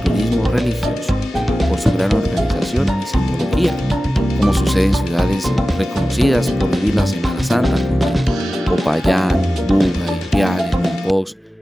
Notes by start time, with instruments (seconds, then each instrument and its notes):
0.06 upright bass A#1, grand piano F3 A#3 C4 D#4 G#4 D#5, clean electric guitar A#3, kick, ride
0.19 ride
0.31 grand piano F3 A#3 C4 D#4 A#4, hi-hat pedal
0.45 clean electric guitar C4, kick, ride
0.58 grand piano D5, snare, ride
0.71 ride
0.83 clean electric guitar D4, grand piano D#5, kick, hi-hat pedal
0.96 ride
1.09 upright bass G#1, clean electric guitar C4, kick, ride
1.22 ride
1.33 upright bass A#1, grand piano F3 A#3 C4 D#4 G#4 G5, snare, hi-hat pedal
1.48 grand piano F3 A#3 C4 D#4 G#4, clean electric guitar C4, kick, ride
1.60 upright bass D2, grand piano F5, snare, ride
1.73 ride
1.85 upright bass A#1, clean electric guitar D4, snare, hi-hat pedal
1.99 snare, ride
2.11 grand piano F3 A#3 C4 D#4 A#4 D#5, clean electric guitar A#3, kick, ride
2.25 upright bass A#2, ride
2.37 upright bass A#1, grand piano F3 A#3 C4 D#4 G#4 F5, hi-hat pedal
2.50 clean electric guitar C4, kick, ride
2.62 muted upright bass stroke, snare, ride
2.76 upright bass G2, ride
2.87 clean electric guitar D4, grand piano A#5, kick, hi-hat pedal
3.02 ride
3.13 upright bass C2, clean electric guitar C4, grand piano A5, kick, ride
3.28 upright bass C3, ride
3.39 upright bass G2, grand piano F3 A#3 C4 D4 G4, snare, hi-hat pedal
3.52 upright bass C2, grand piano F3 A#3 C4 D4 A#4, clean electric guitar C4, kick, ride
3.64 grand piano G5, snare, ride
3.79 upright bass C2, ride
3.90 clean electric guitar D4, grand piano A#5, kick, hi-hat pedal
4.04 upright bass C3, ride
4.16 upright bass C2, grand piano F3 A#3 C4 D4 G4, clean electric guitar A#3, kick, ride
4.30 ride
4.42 grand piano F3 A#3 C4 D4 G4 D6, hi-hat pedal
4.55 clean electric guitar C4, kick, ride
4.67 grand piano C6, snare, ride
4.80 ride
4.93 clean electric guitar D4, kick, hi-hat pedal
5.07 ride
5.18 upright bass A#1, clean electric guitar C4, grand piano A#5, kick, ride
5.33 ride
5.44 upright bass C2, grand piano F3 A#3 C4 D4 A4 C6, snare, hi-hat pedal
5.56 grand piano F3 A#3 C4 D4 F4, clean electric guitar C4, kick, ride
5.69 upright bass E2, snare, ride
5.83 ride
5.95 upright bass C2, clean electric guitar D4, snare, hi-hat pedal
6.10 snare, ride
6.20 grand piano F3 A#3 C4 D4 A4, clean electric guitar A#3, kick, ride
6.34 upright bass C3, ride
6.46 upright bass C2, grand piano F3 A#3 C4 D4 G4, hi-hat pedal
6.60 clean electric guitar C4, kick, ride
6.72 muted upright bass stroke, snare, ride
6.86 upright bass G2, ride
6.98 clean electric guitar D4, kick, hi-hat pedal
7.12 ride
7.24 clean electric guitar C4, kick, snare
7.38 upright bass C3, snare
7.50 upright bass G2, grand piano F3 A#3 C4 D4 E4, hi-hat pedal
7.63 upright bass C2, grand piano F3 A#3 C4 D4 G4, clean electric guitar C4, snare
7.75 grand piano C5, snare
7.89 upright bass C2
8.01 clean electric guitar D4, grand piano F5, snare, hi-hat pedal
8.15 upright bass C3, snare
8.26 upright bass F2, grand piano F3 A#3 D4 D#4 G4, clean electric guitar A#3, kick, crash
8.40 ride
8.52 grand piano F3 A#3 D4 D#4 G4, hi-hat pedal
8.66 upright bass F3, clean electric guitar C4, kick, ride
8.78 grand piano G#5, snare, ride
8.93 ride
9.04 upright bass F3, grand piano F3 A#3 D4 D#4 G4 F5, clean electric guitar D4, kick, hi-hat pedal
9.18 ride
9.30 upright bass F2, grand piano F3 A#3 D4 D#4 G4 F5, clean electric guitar C4, kick, ride
9.44 ride
9.55 upright bass D#2, grand piano F3 A#3 D4 D#4 A#4, hi-hat pedal
9.69 clean electric guitar C4, muted upright bass stroke, kick, ride
9.80 upright bass F3, snare, ride
9.94 upright bass F2, ride
10.07 clean electric guitar D4, hi-hat pedal
10.21 snare, ride
10.32 upright bass F2, grand piano F3 A#3 D4 D#4 F4 G#5, clean electric guitar A#3, kick, ride
10.47 ride
10.58 grand piano F5, hi-hat pedal
10.72 upright bass F3, clean electric guitar C4, kick, ride
10.84 grand piano F5, snare, ride
10.98 ride